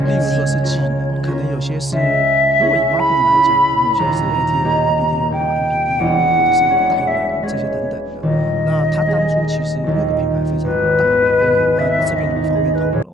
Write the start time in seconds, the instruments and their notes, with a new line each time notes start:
Already playing: harp C#4 F4
0.00 harp C#2 C#3, flute C#5
0.63 harp C#4 F4 A#4
1.27 harp C#4 F4 A#4
1.92 harp C#2 C#3, flute E5
2.62 harp C#4 E4 G#4
3.00 flute B5
3.32 harp C#4 E4
3.37 harp G#4
3.98 harp D#1 D#2, flute A#5
4.64 harp A#3 D#4 G4
5.31 harp A#3 D#4 G4, flute G5
6.00 harp E1 E2, flute F#5
6.69 harp G#3 C#4 G#4
7.07 flute E5
7.43 harp G#3 C#4 G#4, flute C#5
8.23 harp D#1 D#2, flute D#5
9.07 harp A#3 D#4 G#4
9.84 harp D#1 D#2 D#4
9.88 harp A#3 G4
10.64 harp G#1, flute B4
10.83 harp D#2
11.02 harp B3
11.22 harp D#4
11.40 harp G#4
11.60 harp D#4
11.79 harp B3, flute E5
11.98 harp D#2
12.16 harp B3, flute D#5
12.36 harp D#4
12.55 harp G#4
12.75 harp D#4, flute B4
12.93 harp A#1, flute C#5